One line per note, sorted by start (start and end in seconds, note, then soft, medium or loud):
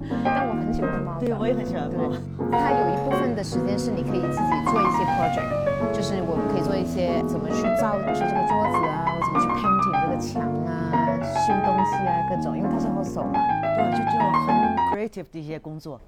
0.00 0.47 G#1 medium
0.10 0.29 G3 medium
0.10 0.30 A#3 medium
0.10 0.30 C4 medium
0.25 0.39 G4 medium
0.25 0.39 C5 medium
0.25 0.39 D#5 medium
0.25 0.39 G5 loud
0.40 0.79 F4 medium
0.40 0.79 F5 medium
0.52 0.92 D#2 medium
0.82 0.95 G3 soft
0.82 0.95 A#3 soft
0.82 0.95 C4 soft
0.82 0.96 D#4 medium
0.82 0.96 A#4 medium
0.82 0.96 C5 medium
0.82 0.96 D#5 medium
0.95 1.61 C#2 medium
1.39 1.94 F3 soft
1.39 1.95 A3 soft
1.39 1.95 B3 medium
1.66 1.93 A1 medium
1.95 2.09 G1 medium
1.95 2.09 F3 soft
1.95 2.09 A3 soft
1.95 2.09 B3 medium
2.10 2.76 F#1 medium
2.39 3.49 C3 medium
2.39 3.09 F3 medium
2.39 3.09 G#3 soft
2.39 3.09 A#3 medium
2.53 2.67 A#4 medium
2.53 2.67 F5 medium
2.53 2.67 F#5 medium
2.53 2.66 A#5 medium
2.68 3.08 G#4 medium
2.68 3.08 C#5 medium
2.68 3.08 F5 medium
2.68 3.07 G#5 medium
2.80 3.21 C#2 medium
3.10 3.23 F3 soft
3.10 3.23 G#3 soft
3.10 3.23 A#3 soft
3.10 3.23 C4 medium
3.10 3.20 F#4 medium
3.10 3.19 C5 medium
3.10 3.19 C#5 medium
3.10 3.19 F#5 medium
3.23 3.89 G#1 medium
3.52 4.06 F#3 medium
3.52 4.06 A#3 soft
3.52 4.07 B3 medium
3.95 4.35 C#2 medium
4.08 4.28 F3 medium
4.08 4.28 B3 medium
4.08 4.28 D#4 medium
4.23 4.37 D#5 medium
4.37 5.03 D#2 medium
4.37 4.51 G#5 medium
4.52 4.66 B5 loud
4.66 5.76 G3 medium
4.66 5.76 C4 medium
4.66 5.77 F4 medium
4.66 4.76 C6 medium
4.76 4.85 D6 loud
4.85 4.94 C6 medium
4.94 5.08 A#5 medium
5.08 5.49 A#1 medium
5.08 5.22 G5 medium
5.23 5.37 F5 medium
5.37 5.51 D#5 loud
5.50 6.17 F#1 medium
5.50 5.65 D5 medium
5.66 6.33 C#5 medium
5.80 6.34 G#3 medium
5.80 6.35 A3 medium
5.80 6.35 E4 medium
6.22 6.49 B1 loud
6.36 6.77 G#3 medium
6.36 6.77 A3 medium
6.36 6.78 C#4 medium
6.36 6.78 D#4 medium
6.50 6.64 C#2 medium
6.65 7.31 E2 medium
7.07 7.48 G#3 soft
7.07 7.48 A#3 soft
7.07 7.49 D#4 soft
7.07 7.49 F#4 medium
7.36 7.76 B1 medium
7.49 7.63 G#3 soft
7.49 7.63 A#3 soft
7.49 7.63 D#4 soft
7.49 7.64 F#4 medium
7.49 7.64 D#5 medium
7.64 7.79 E5 loud
7.79 8.45 D2 medium
7.79 7.93 C#5 medium
7.93 8.07 D#5 medium
8.03 8.61 G#3 medium
8.03 8.05 E5 medium
8.07 8.62 C4 soft
8.07 8.62 F4 medium
8.07 8.22 F5 medium
8.21 8.35 G5 medium
8.35 8.50 G#5 medium
8.50 8.77 G1 medium
8.50 8.64 A#5 medium
8.63 8.83 G#3 medium
8.63 8.83 B3 medium
8.63 8.84 F4 medium
8.63 8.74 B5 medium
8.74 8.92 B1 medium
8.74 8.84 C6 medium
8.83 8.93 B5 medium
8.92 9.59 C2 medium
8.92 9.07 G#5 medium
9.07 9.21 B5 loud
9.22 9.36 C6 medium
9.34 9.54 A#3 medium
9.34 9.55 D4 soft
9.34 9.55 D#4 soft
9.34 9.55 F4 medium
9.34 9.49 D6 loud
9.49 9.64 C6 medium
9.64 10.04 C2 medium
9.64 9.78 D#6 loud
9.79 9.93 D6 medium
9.93 10.02 G5 loud
10.06 10.73 G1 medium
10.06 10.20 A#3 soft
10.06 10.20 D4 soft
10.06 10.20 D#4 soft
10.06 10.21 F4 medium
10.34 10.89 A3 medium
10.34 10.90 A#3 soft
10.34 10.90 F4 medium
10.78 11.18 F#1 medium
10.92 11.12 A#3 medium
10.92 11.12 C4 medium
10.92 11.12 E4 medium
10.92 11.07 A#5 medium
11.07 11.21 C#5 medium
11.20 11.87 F1 medium
11.20 11.35 E5 medium
11.36 11.49 G#5 medium
11.49 11.90 G3 medium
11.49 11.90 G#3 soft
11.49 11.90 D#4 medium
11.49 11.64 G5 medium
11.64 11.78 G#5 medium
11.78 11.92 A#5 medium
11.92 12.32 C2 medium
11.92 12.06 G5 medium
12.07 12.60 G#5 medium
12.35 13.01 D#2 medium
12.63 13.04 G3 medium
12.63 13.04 C4 medium
12.63 13.04 C#4 medium
12.63 13.05 F4 medium
13.06 13.33 A#1 loud
13.20 13.33 G3 medium
13.20 13.33 C4 soft
13.20 13.34 C#4 soft
13.20 13.34 F4 medium
13.34 13.48 A#1 medium
13.34 13.48 G#5 medium
13.49 14.15 G#1 medium
13.49 13.63 G5 medium
13.63 13.77 E5 loud
13.77 13.97 A#3 medium
13.77 13.97 C4 medium
13.77 13.97 F4 medium
13.77 13.92 F5 medium
13.92 14.06 G5 medium
14.07 14.20 G#5 medium
14.20 14.60 D#2 loud
14.20 14.34 A#5 medium
14.34 14.48 C6 loud
14.48 14.61 A#3 medium
14.48 14.62 C4 soft
14.48 14.61 F4 medium
14.48 14.63 G#5 loud
14.63 14.94 F2 medium
14.63 14.77 G5 medium
14.77 14.91 A#5 loud
14.91 14.94 G3 medium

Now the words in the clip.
但我很喜欢猫，对，我也很喜欢猫。，它有一部分的时间是你可以自己做一些 project，就是我可以做一些怎么去造，比如说这个桌子啊，我怎么去 painting 这个墙啊，修东西啊，各种，因为它是 hostel 嘛，对，就这种很 creative 的一些工作。